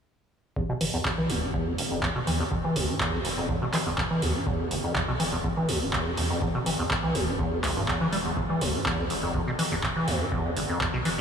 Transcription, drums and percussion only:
0.56 kick loud
0.81 open hi-hat loud
1.05 kick loud
1.05 clap loud
1.30 open hi-hat medium
1.54 kick loud
1.78 open hi-hat loud
2.03 kick loud
2.03 clap loud
2.27 open hi-hat medium
2.52 kick loud
2.76 open hi-hat loud
3.00 kick loud
3.00 clap loud
3.25 open hi-hat medium
3.49 kick loud
3.73 clap medium
3.73 open hi-hat loud
3.98 kick loud
3.98 clap loud
4.22 open hi-hat medium
4.47 kick loud
4.71 open hi-hat loud
4.95 kick loud
4.95 clap loud
5.20 open hi-hat medium
5.44 kick loud
5.69 open hi-hat loud
5.93 kick loud
5.93 clap loud
6.17 open hi-hat medium
6.42 kick loud
6.66 open hi-hat loud
6.91 kick loud
6.91 clap loud
7.15 open hi-hat medium
7.39 kick loud
7.64 clap medium
7.64 open hi-hat loud
7.88 kick loud
7.88 clap loud
8.13 open hi-hat medium
8.37 kick loud
8.61 open hi-hat loud
8.86 kick loud
8.86 clap loud
9.10 open hi-hat medium
9.35 kick loud
9.59 open hi-hat medium
9.83 kick loud
9.83 clap loud
10.08 open hi-hat medium
10.32 kick loud
10.57 open hi-hat medium
10.81 kick loud
10.81 clap loud
11.05 open hi-hat medium

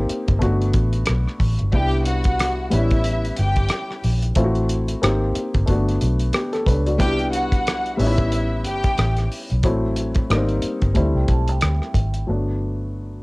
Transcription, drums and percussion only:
0.09 closed hi-hat medium
0.28 kick medium
0.28 closed hi-hat medium
0.42 kick medium
0.42 closed hi-hat medium
0.62 closed hi-hat soft
0.73 kick medium
0.73 closed hi-hat medium
0.93 closed hi-hat soft
1.06 cross-stick loud
1.06 closed hi-hat medium
1.27 cross-stick soft
1.40 kick medium
1.40 open hi-hat medium
1.59 closed hi-hat soft
1.72 kick loud
1.72 closed hi-hat medium
1.91 closed hi-hat soft
2.05 closed hi-hat medium
2.24 kick medium
2.24 closed hi-hat medium
2.39 cross-stick loud
2.39 closed hi-hat loud
2.71 closed hi-hat medium
2.90 kick medium
2.90 closed hi-hat soft
3.04 closed hi-hat medium
3.25 closed hi-hat soft
3.36 closed hi-hat medium
3.56 kick medium
3.56 closed hi-hat soft
3.69 cross-stick loud
3.69 closed hi-hat medium
3.91 cross-stick soft
4.04 open hi-hat medium
4.22 closed hi-hat soft
4.35 kick loud
4.35 closed hi-hat medium
4.55 closed hi-hat soft
4.69 closed hi-hat medium
4.88 closed hi-hat medium
5.03 cross-stick loud
5.03 closed hi-hat loud
5.35 closed hi-hat medium
5.54 kick medium
5.54 closed hi-hat soft
5.67 kick medium
5.67 closed hi-hat medium
5.88 closed hi-hat soft
6.01 closed hi-hat medium
6.20 closed hi-hat soft
6.33 cross-stick medium
6.33 closed hi-hat medium
6.53 cross-stick soft
6.53 closed hi-hat soft
6.67 kick medium
6.67 closed hi-hat medium
6.87 closed hi-hat soft
7.00 kick loud
7.00 closed hi-hat loud
7.19 closed hi-hat soft
7.33 closed hi-hat medium
7.52 kick medium
7.52 closed hi-hat medium
7.67 cross-stick loud
7.67 closed hi-hat medium
7.86 closed hi-hat soft
7.99 open hi-hat medium
8.18 kick medium
8.18 closed hi-hat soft
8.32 closed hi-hat medium
8.64 closed hi-hat medium
8.84 kick medium
8.84 closed hi-hat medium
8.98 cross-stick loud
8.98 closed hi-hat medium
9.16 cross-stick soft
9.16 closed hi-hat soft
9.31 open hi-hat medium
9.50 closed hi-hat soft
9.63 kick loud
9.63 closed hi-hat medium
9.96 closed hi-hat medium
10.15 kick loud
10.15 closed hi-hat soft
10.30 cross-stick loud
10.30 closed hi-hat medium
10.49 closed hi-hat soft
10.62 closed hi-hat medium
10.82 kick medium
10.82 closed hi-hat soft
10.95 kick medium
10.95 closed hi-hat medium
11.28 kick medium
11.28 closed hi-hat medium
11.48 closed hi-hat soft
11.61 cross-stick loud
11.61 closed hi-hat medium
11.82 cross-stick soft
11.95 kick medium
11.95 closed hi-hat medium
12.14 closed hi-hat soft

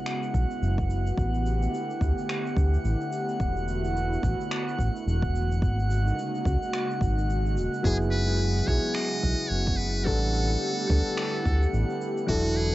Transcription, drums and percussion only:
0.06 finger snap medium
0.06 shaker soft
0.23 shaker soft
0.34 kick medium
0.34 shaker medium
0.51 shaker soft
0.63 shaker soft
0.78 kick medium
0.78 shaker soft
0.90 shaker medium
1.07 shaker soft
1.18 kick loud
1.18 shaker soft
1.34 shaker soft
1.46 shaker medium
1.62 shaker soft
1.74 shaker soft
1.90 shaker soft
2.01 kick loud
2.01 shaker medium
2.18 shaker soft
2.29 finger snap medium
2.29 shaker soft
2.47 shaker soft
2.57 kick loud
2.57 shaker medium
2.74 shaker soft
2.85 shaker soft
3.01 shaker soft
3.13 shaker medium
3.29 shaker soft
3.40 kick loud
3.40 shaker soft
3.57 shaker soft
3.68 shaker medium
3.85 shaker soft
3.97 shaker soft
4.13 shaker soft
4.23 kick loud
4.23 shaker medium
4.41 shaker soft
4.51 finger snap medium
4.51 shaker soft
4.69 shaker soft
4.79 kick medium
4.79 shaker medium
4.96 shaker soft
5.08 shaker soft
5.23 kick medium
5.23 shaker soft
5.36 shaker medium
5.52 shaker soft
5.62 kick loud
5.62 shaker soft
5.79 shaker soft
5.91 shaker medium
6.08 shaker soft
6.19 shaker soft
6.35 shaker soft
6.45 kick loud
6.45 shaker medium
6.63 shaker soft
6.73 finger snap medium
6.73 shaker soft
6.91 shaker soft
7.01 kick loud
7.01 shaker medium
7.18 shaker soft
7.30 shaker soft
7.46 shaker soft
7.57 shaker medium
7.74 shaker soft
7.84 kick loud
7.84 shaker soft
8.02 shaker soft
8.13 shaker medium
8.29 shaker soft
8.40 shaker soft
8.57 shaker soft
8.68 kick loud
8.68 shaker medium
8.84 shaker soft
8.95 finger snap medium
8.95 shaker soft
9.12 shaker soft
9.23 kick medium
9.23 shaker medium
9.40 shaker soft
9.52 shaker soft
9.67 kick loud
9.67 shaker soft
9.80 shaker medium
9.96 shaker soft
10.07 kick loud
10.07 shaker soft
10.23 shaker soft
10.35 shaker medium
10.51 shaker soft
10.63 shaker soft
10.79 shaker soft
10.90 kick loud
10.90 shaker medium
11.07 shaker soft
11.17 finger snap medium
11.17 shaker soft
11.35 shaker soft
11.45 kick loud
11.45 shaker medium
11.63 shaker soft
11.74 shaker soft
11.90 shaker soft
12.02 shaker medium
12.18 shaker soft
12.29 kick loud
12.29 shaker soft
12.46 shaker soft
12.57 shaker medium

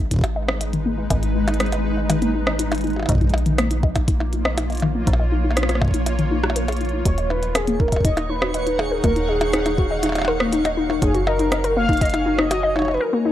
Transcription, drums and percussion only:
0.11 kick medium
0.11 closed hi-hat medium
0.14 kick medium
0.16 kick medium
0.19 kick medium
0.21 kick loud
0.21 closed hi-hat soft
0.21 percussion blips medium
0.48 cross-stick loud
0.48 percussion blips medium
0.61 closed hi-hat medium
0.73 closed hi-hat soft
1.10 kick loud
1.10 closed hi-hat medium
1.10 percussion blips soft
1.23 closed hi-hat soft
1.48 closed hi-hat soft
1.48 percussion blips medium
1.54 closed hi-hat soft
1.60 cross-stick loud
1.60 closed hi-hat medium
1.66 closed hi-hat soft
1.72 closed hi-hat medium
1.72 percussion blips soft
2.10 closed hi-hat medium
2.10 percussion blips medium
2.22 closed hi-hat soft
2.47 cross-stick loud
2.59 closed hi-hat medium
2.72 closed hi-hat soft
2.72 percussion blips medium
2.75 closed hi-hat soft
2.81 closed hi-hat soft
2.84 closed hi-hat soft
2.87 closed hi-hat soft
2.90 closed hi-hat soft
2.93 closed hi-hat soft
2.93 percussion blips soft
2.99 percussion blips soft
3.03 percussion blips soft
3.06 kick loud
3.06 closed hi-hat medium
3.06 percussion blips soft
3.12 kick medium
3.15 kick medium
3.18 kick medium
3.21 kick soft
3.21 closed hi-hat soft
3.24 kick soft
3.27 kick soft
3.27 closed hi-hat soft
3.31 kick soft
3.31 percussion blips medium
3.38 closed hi-hat soft
3.46 closed hi-hat soft
3.58 cross-stick loud
3.58 closed hi-hat medium
3.58 percussion blips medium
3.71 closed hi-hat medium
3.83 kick loud
3.96 kick medium
3.96 closed hi-hat medium
3.96 percussion blips medium
4.08 kick loud
4.08 closed hi-hat medium
4.20 percussion blips medium
4.33 closed hi-hat soft
4.45 cross-stick loud
4.58 closed hi-hat medium
4.58 percussion blips medium
4.70 closed hi-hat soft
4.72 closed hi-hat soft
4.75 closed hi-hat soft
4.77 closed hi-hat soft
4.80 closed hi-hat soft
4.80 percussion blips medium
5.07 kick loud
5.07 closed hi-hat medium
5.13 percussion blips medium
5.51 percussion blips soft
5.57 cross-stick loud
5.57 closed hi-hat medium
5.63 cross-stick loud
5.69 cross-stick medium
5.69 closed hi-hat soft
5.75 cross-stick medium
5.82 kick loud
5.82 percussion blips medium
5.85 kick medium
5.88 kick medium
5.91 kick medium
5.91 closed hi-hat soft
6.06 closed hi-hat medium
6.06 percussion blips soft
6.19 closed hi-hat soft
6.44 cross-stick loud
6.50 percussion blips medium
6.56 closed hi-hat medium
6.68 closed hi-hat soft
6.68 percussion blips soft
6.72 closed hi-hat soft
6.77 closed hi-hat soft
6.81 closed hi-hat soft
6.85 closed hi-hat soft
6.89 closed hi-hat soft
7.05 kick loud
7.05 closed hi-hat medium
7.18 closed hi-hat soft
7.30 percussion blips soft
7.43 closed hi-hat soft
7.55 cross-stick loud
7.55 closed hi-hat medium
7.55 percussion blips medium
7.67 closed hi-hat soft
7.80 kick loud
7.80 percussion blips soft
7.88 percussion blips soft
7.92 kick medium
7.92 closed hi-hat soft
7.96 percussion blips soft
8.01 kick medium
8.05 kick loud
8.05 closed hi-hat medium
8.09 kick medium
8.17 closed hi-hat soft
8.17 percussion blips medium
8.42 cross-stick loud
8.42 percussion blips soft
8.54 closed hi-hat medium
8.67 closed hi-hat soft
8.79 percussion blips medium
9.04 kick loud
9.04 closed hi-hat medium
9.04 percussion blips soft
9.16 closed hi-hat soft
9.41 closed hi-hat soft
9.41 percussion blips medium
9.53 cross-stick loud
9.53 closed hi-hat medium
9.66 closed hi-hat soft
9.66 percussion blips soft
9.78 kick loud
10.03 closed hi-hat medium
10.03 percussion blips soft
10.06 percussion blips soft
10.09 percussion blips soft
10.12 closed hi-hat soft
10.12 percussion blips medium
10.15 percussion blips medium
10.18 percussion blips medium
10.22 percussion blips medium
10.25 percussion blips medium
10.28 percussion blips medium
10.40 cross-stick loud
10.53 closed hi-hat medium
10.65 closed hi-hat soft
10.65 percussion blips medium
10.90 percussion blips medium
11.02 kick loud
11.02 closed hi-hat medium
11.15 closed hi-hat soft
11.27 percussion blips medium
11.39 closed hi-hat soft
11.52 cross-stick loud
11.52 closed hi-hat medium
11.52 percussion blips medium
11.64 closed hi-hat soft
11.89 kick loud
11.89 closed hi-hat soft
11.93 closed hi-hat soft
11.97 closed hi-hat soft
12.01 kick loud
12.01 closed hi-hat medium
12.05 closed hi-hat soft
12.10 closed hi-hat soft
12.14 closed hi-hat soft
12.14 percussion blips medium
12.39 cross-stick loud
12.51 closed hi-hat medium
12.51 percussion blips medium
12.76 percussion blips medium
12.79 percussion blips soft
12.82 percussion blips soft
12.85 percussion blips soft
12.88 percussion blips soft
12.91 percussion blips soft
12.94 percussion blips soft
12.97 percussion blips soft

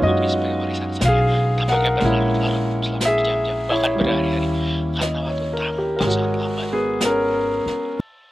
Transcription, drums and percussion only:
0.01 brush sweep soft
1.01 brush sweep soft
1.01 snare soft
1.01 hi-hat pedal soft
1.68 snare soft
2.00 brush sweep soft
2.00 snare soft
3.01 brush sweep soft
3.01 snare soft
3.01 hi-hat pedal soft
4.00 brush sweep soft
5.01 brush sweep soft
5.01 snare soft
5.01 hi-hat pedal soft
6.01 brush sweep soft
6.01 snare soft
7.00 brush sweep soft
7.00 snare soft
7.00 hi-hat pedal soft
7.67 snare soft

